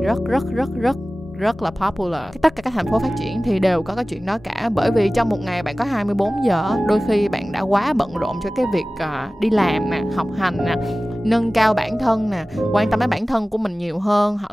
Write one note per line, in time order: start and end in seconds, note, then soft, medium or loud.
0.00 2.90 D#2 soft
0.00 2.90 F#3 soft
0.00 2.84 A#3 soft
0.00 2.90 D#4 soft
0.00 2.90 F4 soft
0.00 2.39 C#5 soft
0.00 2.91 F5 medium
2.81 4.73 A#1 soft
2.81 4.74 F3 soft
2.81 4.75 A#3 soft
2.85 4.76 D4 soft
2.85 4.76 E4 soft
2.85 4.80 G#5 medium
4.75 6.66 A#1 soft
4.75 6.67 F3 soft
4.75 6.67 A#3 soft
4.80 6.68 D4 soft
4.80 6.69 E4 soft
4.80 6.25 F5 medium
6.25 6.73 G5 medium
6.66 9.54 C#2 soft
6.66 9.55 F#3 soft
6.66 9.56 B3 soft
6.70 9.57 D#4 soft
6.70 9.57 G#4 soft
6.70 8.15 G#5 medium
8.15 8.64 B5 medium
8.63 9.61 A#5 medium
9.56 10.55 C#2 soft
9.56 10.55 F#3 soft
9.56 10.56 B3 soft
9.60 10.57 D#4 soft
9.60 10.58 G#4 soft
9.60 10.60 G#5 medium
10.53 12.52 A#1 soft
10.53 12.53 F3 soft
10.53 12.53 A#3 soft
10.57 12.54 C#4 soft
10.57 12.55 G#4 soft
10.57 11.59 F5 medium
11.57 12.58 D#5 medium
12.52 13.18 G#1 soft
12.52 13.18 F#3 soft
12.52 13.18 A#3 soft
12.57 13.18 D#4 soft
12.57 13.18 G#4 soft
12.57 13.18 C5 medium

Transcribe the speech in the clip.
rất rất rất rất rất là popular. Tất cả các thành phố phát triển thì đều có cái chuyện đó cả bởi vì trong một ngày bạn có 24 giờ, đôi khi bạn đã quá bận rộn cho cái việc uh, đi làm nè, học hành nè, nâng cao bản thân nè, quan tâm đến bản thân của mình nhiều hơn hoặc